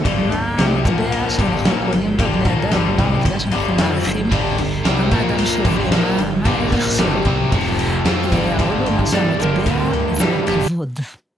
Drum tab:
RD |x-x-x-x-x-x-x-x-|x-x-x-x-x-x-x-x-|x-x-x-x-x-x-x-x-|x-x-x-x-x-x-x-x-|
SD |----o-------o---|----o-------o---|----o-------o---|----o-------o---|
BD |o-----o---o-----|o-o---o-o-------|o-----o---o-----|o-o---o-o-----o-|

RD |x-x-x-x-x-x-x-x-|
SD |----o-------o---|
BD |o--o----o-------|